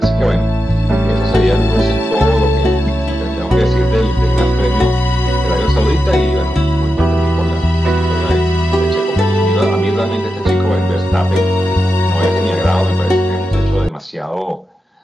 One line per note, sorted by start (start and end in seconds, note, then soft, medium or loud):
0.00 0.65 A1 loud
0.00 1.30 A2 medium
0.00 1.29 E3 medium
0.00 0.85 A3 medium
0.00 0.85 C#4 medium
0.00 0.77 E4 medium
0.00 3.47 E4 medium
0.00 0.86 E4 medium
0.00 6.94 C#5 medium
0.00 3.47 A5 medium
0.69 1.30 A1 medium
0.77 1.39 D4 medium
0.90 1.73 G3 medium
0.90 1.72 A3 medium
0.90 1.73 C#4 medium
1.34 1.95 A1 medium
1.34 1.78 F#4 medium
1.76 2.59 A3 medium
1.76 2.59 C#4 medium
1.76 2.60 E4 medium
1.76 2.18 G4 medium
2.21 3.47 C#2 medium
2.21 2.65 A4 medium
2.64 3.46 A3 medium
2.64 3.47 C#4 medium
2.64 3.47 E4 medium
2.64 2.77 F#4 medium
3.08 3.51 E4 medium
3.50 4.12 B1 medium
3.50 4.77 B2 medium
3.50 4.78 F#3 medium
3.50 4.33 B3 medium
3.50 4.34 C#4 medium
3.50 6.95 F#4 medium
3.50 4.34 F#4 medium
3.50 6.95 B5 medium
4.17 4.78 B1 medium
4.37 5.20 B3 medium
4.37 5.21 C#4 medium
4.37 4.49 E4 medium
4.37 5.21 F#4 medium
4.80 5.64 B1 loud
4.80 6.12 F#4 medium
5.25 6.07 B3 medium
5.25 6.08 C#4 medium
5.25 6.08 F#4 medium
5.68 6.51 C#2 medium
6.11 6.94 B3 medium
6.11 6.94 C#4 medium
6.11 6.94 E4 medium
6.11 6.57 F#4 medium
6.56 6.96 D2 medium
6.56 8.35 E4 medium
6.98 7.60 E2 medium
6.98 8.25 B2 medium
6.98 10.43 G3 medium
6.98 7.81 B3 medium
6.98 7.81 E4 medium
6.98 7.82 G4 medium
6.98 10.44 E5 medium
6.98 10.43 B5 medium
7.63 8.25 E2 medium
7.85 8.68 B3 medium
7.85 8.68 E4 medium
7.85 8.69 F#4 loud
8.29 8.91 E2 loud
8.29 8.73 F#4 medium
8.71 9.55 B3 medium
8.71 9.55 E4 medium
8.71 9.55 G4 medium
8.71 9.13 G4 medium
9.16 10.42 G2 medium
9.16 9.62 A4 medium
9.59 10.42 B3 medium
9.59 10.42 E4 medium
9.59 10.42 G4 medium
9.59 10.48 G4 medium
10.45 11.07 F#2 medium
10.45 11.73 C#3 medium
10.45 11.28 A#3 medium
10.45 11.29 C#4 medium
10.45 11.29 F#4 medium
10.45 13.89 F#4 medium
10.45 11.31 F#4 medium
10.45 13.89 C#5 medium
10.45 13.89 A#5 medium
11.12 11.73 F#2 medium
11.33 12.16 A#3 medium
11.33 12.16 C#4 medium
11.33 12.17 E4 medium
11.33 12.22 A#4 loud
11.76 12.60 F#2 medium
12.20 13.03 A#3 medium
12.20 13.03 C#4 medium
12.20 13.04 E4 medium
12.20 13.05 A#4 medium
12.65 13.47 F#2 medium
13.07 13.89 A#3 medium
13.07 13.89 C#4 medium
13.07 13.89 F#4 medium
13.07 13.49 F#4 medium
13.51 13.89 G1 medium
13.51 13.89 E4 medium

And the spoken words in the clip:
Así que bueno, eso sería entonces todo lo que, lo que tengo que decir del, del Gran Premio de Arabia Saudita y bueno, muy contento por la victoria de, de Checo Pérez. A mí, a mí, realmente este chico Verstappen no es de mi me parece que es un muchacho demasiado,